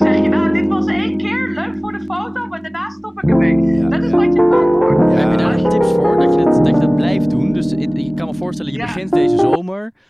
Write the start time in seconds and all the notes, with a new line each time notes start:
Already playing: F2 G3 G#3 F4
0.00 C4 D#4
3.23 D2 F3
3.29 A3 C4
3.35 E4
4.13 D4 F4
4.38 F4 A4
4.52 G4 B4
4.81 A4 C5
4.89 C#2 D#3
4.95 F3 G#3 B3
5.01 D#4
5.65 G#4 B4
5.81 G4 A#4
6.05 F4 G#4
6.19 C#4 F4
6.47 B3 D#4
6.56 C2 D#3
6.62 G3 A#3
6.68 C4
6.74 D4
9.13 D4 F4
9.39 D#4 G4
9.53 A#4